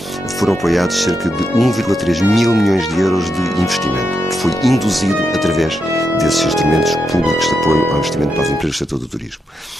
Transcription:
<<
  \new Staff \with { instrumentName = "Trumpet section" } { \time 4/4 \key fis \dorian \tempo 4 = 83 fis'4 ais'8. cis''16 cis''4 ais'8. ais'16 | fis'2. dis''8. cis''16 | e''4 gis''8. gis''16 b''4. gis''8 | }
  \new Staff \with { instrumentName = "French horn section" } { \time 4/4 \key fis \dorian fis4 ais8. cis'16 cis'4 ais8. ais16 | fis2. dis'8. cis'16 | e'4 gis'8. gis'16 b'4. gis'8 | }
  \new Staff \with { instrumentName = "Trombone section" } { \clef bass \time 4/4 \key fis \dorian <cis ais>1 | <cis ais>1 | <e gis>1 | }
  \new Staff \with { instrumentName = "Tuba" } { \clef bass \time 4/4 \key fis \dorian fis,,2.~ fis,,8 r8 | fis,,1 | e,,1 | }
>>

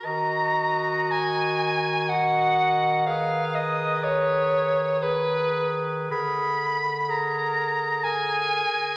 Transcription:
<<
  \new Staff \with { instrumentName = "Soprano saxophone" } { \time 3/4 \key ees \minor \tempo 4 = 61 bes''4 aes''4 ges''4 | f''8 ees''8 des''4 ces''8 r8 | ces'''4 bes''4 aes''4 | }
  \new Staff \with { instrumentName = "Clarinet" } { \time 3/4 \key ees \minor ees''2 ees''4 | ces''2 ces''4 | bes'8 r8 bes'4 bes'4 | }
  \new Staff \with { instrumentName = "Clarinet" } { \time 3/4 \key ees \minor ges'2 ges'4 | aes'2 aes'4 | aes'8 r8 aes'4 aes'4 | }
  \new Staff \with { instrumentName = "Bass clarinet" } { \clef bass \time 3/4 \key ees \minor ees2.~ | ees2. | d2~ d8 r8 | }
>>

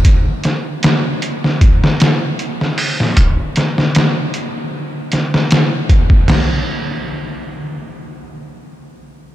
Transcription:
\new DrumStaff \with { instrumentName = "Drums" } \drummode { \time 4/4 \tempo 4 = 77 <hh bd>8 <hh sn>8 <hh sn>8 hh16 sn16 <hh bd>16 sn16 <hh sn>8 hh16 sn16 hho16 sn16 | <hh bd>8 <hh sn>16 sn16 <hh sn>8 hh8 r8 <hh sn>16 sn16 <hh sn>8 <hh bd>16 bd16 | <cymc sn tomfh>4 r4 r4 r4 | }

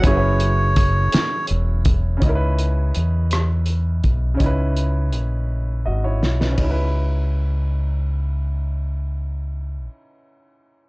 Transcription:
<<
  \new Staff \with { instrumentName = "Melodica" } { \time 6/8 \key cis \dorian \tempo 4. = 55 cis''2 r4 | r2. | r2. | r2. |
r2. | }
  \new Staff \with { instrumentName = "Grand piano" } { \time 6/8 \key cis \dorian << { r2. | r2. | r2 <fis' dis''>16 <e' cis''>8 <dis' b'>16~ | <dis' b'>16 r2 r8. |
r2. | } \\ { <fis cis' e' gis' b' cis''>2. | <cis cis' dis' e' ais' b'>2. | <cis cis' dis' e' b'>2. | <cis cis' dis' e' b'>2.~ |
<cis cis' dis' e' b'>2. | } >> }
  \new Staff \with { instrumentName = "Analog synth pad" } { \time 6/8 \key cis \dorian <fis cis' e' ais'>2. | r2. | r2. | r2. |
r2. | }
  \new Staff \with { instrumentName = "Fingered electric bass" } { \clef bass \time 6/8 \key cis \dorian fis,,4. r8 e,,4 | cis,4 e,4. b,,8 | cis,4 ais,,4 gis,,8 b,,8 | cis,2.~ |
cis,2. | }
  \new DrumStaff \with { instrumentName = "Drums" } \drummode { \time 6/8 <hh bd>8 hh8 <hh bd>8 <hh sn>8 hh8 <hh bd>8 | <hh bd>8 hh8 hh8 <hh ss>8 hh8 <hh bd>8 | <hh bd>8 hh8 hh8 r4 sn16 sn16 | <bd cymr>4. r4. |
r4. r4. | }
>>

